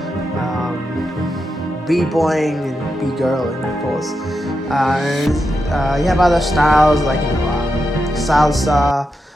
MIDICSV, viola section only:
0, 0, Header, 1, 2, 480
1, 0, Start_track
1, 0, Tempo, 821918
1, 1156, Time_signature, 4, 2, 24, 8
1, 5203, End_track
2, 0, Start_track
2, 0, Title_t, "Viola section"
2, 0, Program_c, 0, 48
2, 0, Note_on_c, 0, 63, 45
2, 79, Note_on_c, 0, 55, 31
2, 126, Note_off_c, 0, 55, 0
2, 202, Note_on_c, 0, 51, 38
2, 310, Note_off_c, 0, 51, 0
2, 322, Note_on_c, 0, 55, 32
2, 368, Note_off_c, 0, 55, 0
2, 557, Note_on_c, 0, 55, 30
2, 603, Note_off_c, 0, 55, 0
2, 675, Note_on_c, 0, 51, 39
2, 787, Note_off_c, 0, 51, 0
2, 793, Note_on_c, 0, 55, 30
2, 840, Note_off_c, 0, 55, 0
2, 911, Note_on_c, 0, 60, 31
2, 958, Note_off_c, 0, 60, 0
2, 1130, Note_off_c, 0, 63, 0
2, 1158, Note_on_c, 0, 51, 37
2, 1158, Note_on_c, 0, 68, 35
2, 1269, Note_off_c, 0, 51, 0
2, 1273, Note_on_c, 0, 56, 27
2, 1319, Note_off_c, 0, 56, 0
2, 1635, Note_on_c, 0, 51, 43
2, 1747, Note_off_c, 0, 51, 0
2, 1756, Note_on_c, 0, 56, 24
2, 1803, Note_off_c, 0, 56, 0
2, 1875, Note_on_c, 0, 60, 30
2, 1922, Note_off_c, 0, 60, 0
2, 1994, Note_on_c, 0, 56, 28
2, 2040, Note_off_c, 0, 56, 0
2, 2115, Note_on_c, 0, 51, 33
2, 2227, Note_off_c, 0, 51, 0
2, 2234, Note_on_c, 0, 56, 29
2, 2281, Note_off_c, 0, 56, 0
2, 2477, Note_on_c, 0, 56, 23
2, 2524, Note_off_c, 0, 56, 0
2, 2600, Note_on_c, 0, 51, 31
2, 2710, Note_off_c, 0, 51, 0
2, 2720, Note_on_c, 0, 56, 30
2, 2766, Note_off_c, 0, 56, 0
2, 2840, Note_on_c, 0, 60, 27
2, 2886, Note_off_c, 0, 60, 0
2, 2960, Note_off_c, 0, 68, 0
2, 3081, Note_on_c, 0, 65, 49
2, 3190, Note_off_c, 0, 65, 0
2, 3200, Note_on_c, 0, 65, 33
2, 3247, Note_off_c, 0, 65, 0
2, 3319, Note_on_c, 0, 63, 29
2, 3365, Note_off_c, 0, 63, 0
2, 3556, Note_on_c, 0, 65, 46
2, 3667, Note_off_c, 0, 65, 0
2, 3800, Note_on_c, 0, 63, 39
2, 3846, Note_off_c, 0, 63, 0
2, 3917, Note_on_c, 0, 65, 54
2, 4028, Note_off_c, 0, 65, 0
2, 4038, Note_on_c, 0, 65, 38
2, 4085, Note_off_c, 0, 65, 0
2, 4162, Note_on_c, 0, 63, 42
2, 4209, Note_off_c, 0, 63, 0
2, 4282, Note_on_c, 0, 65, 66
2, 4388, Note_off_c, 0, 65, 0
2, 4395, Note_on_c, 0, 65, 34
2, 4442, Note_off_c, 0, 65, 0
2, 4516, Note_on_c, 0, 63, 44
2, 4563, Note_off_c, 0, 63, 0
2, 4635, Note_on_c, 0, 65, 63
2, 4747, Note_off_c, 0, 65, 0
2, 4757, Note_on_c, 0, 65, 47
2, 4804, Note_off_c, 0, 65, 0
2, 4878, Note_on_c, 0, 63, 52
2, 4924, Note_off_c, 0, 63, 0
2, 4995, Note_on_c, 0, 65, 52
2, 5107, Note_off_c, 0, 65, 0
2, 5116, Note_on_c, 0, 65, 40
2, 5163, Note_off_c, 0, 65, 0
2, 5203, End_track
0, 0, End_of_file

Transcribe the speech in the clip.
um, b-boying and b-girling, of course. Uh, and uh, you have other styles like, you know, um, salsa,